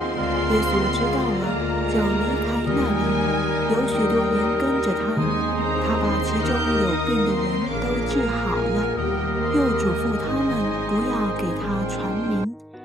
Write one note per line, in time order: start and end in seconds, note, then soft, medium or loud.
0.00 0.20 D#3 medium
0.00 0.14 G#3 medium
0.00 0.57 G#3 soft
0.00 2.62 G#3 medium
0.00 0.16 C4 soft
0.00 1.43 C4 medium
0.00 0.16 D#4 soft
0.00 0.21 D#4 soft
0.00 0.14 F4 medium
0.00 0.77 F4 soft
0.00 2.66 F4 medium
0.00 0.17 G#4 soft
0.00 1.19 G#4 medium
0.00 0.19 C5 medium
0.00 0.20 C5 soft
0.00 0.16 D#5 soft
0.00 1.41 F5 soft
0.00 1.42 C6 loud
0.00 0.13 F6 medium
0.15 1.27 D2 medium
0.15 2.68 D3 medium
0.15 0.36 G#3 medium
0.15 1.14 G#3 medium
0.15 1.14 F4 medium
0.15 0.36 G#4 medium
0.15 1.16 A#4 medium
0.15 0.36 D5 medium
0.15 0.36 F5 medium
0.15 1.13 F6 medium
0.37 0.59 A#3 soft
0.37 2.69 D4 soft
0.37 0.59 F4 soft
0.37 0.59 A#4 soft
0.37 0.58 D5 soft
0.58 0.79 G#3 soft
0.58 2.69 G#3 soft
0.58 0.80 G#4 soft
0.58 0.79 D5 soft
0.58 0.80 F5 soft
0.78 1.00 A#3 medium
0.78 1.00 F4 soft
0.78 1.01 A#4 medium
0.78 0.99 D5 soft
0.99 1.20 G#3 medium
0.99 1.20 G#4 medium
0.99 2.23 A#4 medium
0.99 1.20 D5 medium
0.99 1.19 F5 medium
1.20 1.42 A#3 soft
1.20 1.43 F4 medium
1.20 2.02 G#4 soft
1.20 1.42 A#4 medium
1.20 1.41 D5 medium
1.40 2.51 D2 medium
1.40 2.62 G#3 medium
1.40 1.63 G#3 medium
1.40 2.66 A#3 medium
1.40 2.63 F4 medium
1.40 1.63 G#4 soft
1.40 2.62 A#4 medium
1.40 1.60 D5 medium
1.40 1.81 F5 medium
1.40 1.63 F5 medium
1.40 2.67 A#5 medium
1.40 2.61 F6 medium
1.61 1.83 A#3 medium
1.61 1.83 F4 medium
1.61 1.82 A#4 medium
1.61 1.81 D5 medium
1.61 3.90 A#5 medium
1.81 2.02 G#3 soft
1.81 2.01 G#4 medium
1.81 2.02 D5 medium
1.81 2.69 F5 medium
1.81 2.02 F5 medium
2.01 2.23 A#3 soft
2.01 2.23 F4 medium
2.01 2.69 G#4 medium
2.01 2.25 A#4 soft
2.01 2.22 D5 medium
2.23 2.44 G#3 medium
2.23 2.44 G#4 medium
2.23 3.28 A#4 medium
2.23 2.43 D5 medium
2.23 2.45 F5 medium
2.43 2.65 A#3 medium
2.43 2.65 F4 medium
2.43 2.69 F4 soft
2.43 2.66 A#4 medium
2.43 2.66 D5 medium
2.64 3.77 D#2 medium
2.64 5.17 D#3 medium
2.64 3.88 D#3 medium
2.64 2.84 G3 medium
2.64 5.14 G3 medium
2.64 3.90 G3 medium
2.64 3.90 G#3 medium
2.64 2.85 G4 medium
2.64 5.17 A#4 medium
2.64 3.90 A#4 medium
2.64 2.85 D#5 medium
2.64 3.93 G#5 loud
2.64 3.89 D#6 medium
2.69 3.91 D#4 medium
2.85 5.21 G3 medium
2.85 3.07 A#3 medium
2.85 3.07 D#4 medium
2.85 3.07 A#4 medium
2.85 3.07 G5 medium
3.07 3.28 G3 medium
3.07 5.59 D#4 medium
3.07 3.28 G4 medium
3.07 3.29 G4 medium
3.07 3.29 D#5 medium
3.27 3.49 A#3 medium
3.27 3.49 D#4 medium
3.27 3.49 A#4 medium
3.27 4.96 A#4 soft
3.27 3.49 G5 medium
3.48 3.69 G3 medium
3.48 3.69 G4 medium
3.48 4.75 G4 medium
3.48 3.69 D#5 medium
3.70 3.92 A#3 medium
3.70 3.92 D#4 medium
3.70 3.92 A#4 medium
3.70 4.54 D#5 medium
3.70 3.92 G5 medium
3.89 5.03 D#2 medium
3.89 5.20 G3 medium
3.89 4.13 G4 medium
3.89 5.19 A#4 medium
3.89 4.13 D#5 medium
3.89 4.75 G5 medium
3.89 4.33 A#5 medium
3.89 5.14 D#6 medium
3.94 4.14 G3 medium
3.94 4.77 G3 medium
3.94 5.17 D#4 medium
3.94 4.14 G4 medium
4.12 4.35 A#3 medium
4.12 4.35 D#4 medium
4.12 4.34 A#4 medium
4.12 4.34 G5 medium
4.12 5.21 G5 medium
4.33 4.53 G3 medium
4.33 4.54 G4 medium
4.33 4.53 D#5 medium
4.33 5.21 A#5 medium
4.54 4.77 A#3 medium
4.54 4.77 D#4 medium
4.54 4.76 A#4 medium
4.54 6.20 D#5 medium
4.54 4.76 G5 medium
4.74 4.98 G3 medium
4.74 4.96 G4 medium
4.74 5.21 G4 medium
4.74 4.98 G4 medium
4.74 4.96 D#5 medium
4.94 5.18 A#3 medium
4.94 5.16 D#4 medium
4.94 5.16 A#4 medium
4.94 5.16 G5 medium
5.15 7.68 D#2 medium
5.15 6.38 D#3 medium
5.15 6.41 D#3 medium
5.15 6.45 G#3 medium
5.15 6.26 G#3 medium
5.15 6.38 C4 medium
5.15 7.67 D#4 medium
5.15 6.37 G#4 medium
5.15 6.44 C5 medium
5.15 6.26 C5 medium
5.15 7.66 D#5 medium
5.15 6.39 D#6 medium
5.19 5.57 G#3 medium
5.19 6.41 D#4 medium
5.19 5.57 G#5 medium
5.60 6.01 A#3 medium
5.60 6.83 D#4 medium
5.60 6.02 A#5 medium
5.80 6.46 C5 soft
6.00 6.43 C4 medium
6.00 6.46 G#4 medium
6.00 6.43 C6 medium
6.21 7.48 D#5 medium
6.41 7.75 D#3 medium
6.41 10.23 A#3 medium
6.41 7.45 A#3 medium
6.41 10.28 A#3 medium
6.41 7.42 D#4 medium
6.41 6.86 G4 medium
6.41 10.23 A#4 medium
6.41 7.44 A#4 medium
6.41 7.69 A#4 medium
6.41 7.42 D#6 medium
6.41 6.86 G6 medium
6.63 8.13 A#3 medium
6.84 7.27 D#4 medium
6.84 7.28 D#4 medium
6.84 7.28 D#6 medium
7.06 8.76 A#4 soft
7.28 7.71 C4 medium
7.28 7.75 D#4 medium
7.28 7.72 C6 medium
7.50 7.75 D#5 medium
7.70 8.95 A#1 medium
7.70 9.02 A#2 medium
7.70 8.94 A#3 medium
7.70 8.14 D4 medium
7.70 8.94 G#4 medium
7.70 8.96 G#4 medium
7.70 8.94 A#4 medium
7.70 8.94 F5 medium
7.70 8.13 D6 medium
7.70 8.98 F6 medium
7.93 9.02 F3 medium
8.13 8.56 A#3 medium
8.13 9.19 A#3 medium
8.13 8.55 A#5 medium
8.36 9.02 F4 soft
8.56 8.99 G#3 medium
8.56 9.02 G#4 medium
8.56 8.98 G#5 medium
8.77 9.83 A#4 soft
8.96 10.24 D#2 medium
8.96 10.31 D#3 medium
8.96 9.41 G3 medium
8.96 10.29 A#3 medium
8.96 10.26 G4 medium
8.96 10.24 G4 medium
8.96 10.23 G4 medium
8.96 10.24 A#4 medium
8.96 11.58 D#5 medium
8.96 9.40 G5 medium
8.96 10.26 D#6 medium
9.20 10.31 A#3 soft
9.40 9.84 C4 medium
9.40 10.93 D#4 soft
9.40 9.84 C6 medium
9.63 10.31 G4 soft
9.84 11.62 G#3 medium
9.84 10.31 A#4 soft
9.84 11.62 G#5 medium
10.05 11.66 D#5 soft
10.26 11.59 G#1 medium
10.26 11.65 G#2 medium
10.26 11.60 G#3 medium
10.26 11.58 C4 medium
10.26 12.45 C4 medium
10.26 11.57 D#4 medium
10.26 11.63 D#4 medium
10.26 11.59 D#4 medium
10.26 12.45 G#4 medium
10.26 11.60 C5 medium
10.26 11.65 D#6 medium
10.49 11.66 D#3 soft
10.71 12.07 G#3 soft
10.94 11.66 D#4 soft
11.15 12.45 C5 soft
11.38 12.45 G#4 soft
11.61 12.45 A#1 soft
11.61 12.45 A#2 soft
11.61 12.45 G3 medium
11.61 12.45 G#3 soft
11.61 12.45 A#3 soft
11.61 12.45 D4 soft
11.61 12.45 C5 soft
11.61 12.45 G5 medium
11.61 12.45 F6 soft
11.84 12.45 F3 soft
12.08 12.45 G#3 soft
12.32 12.45 D4 soft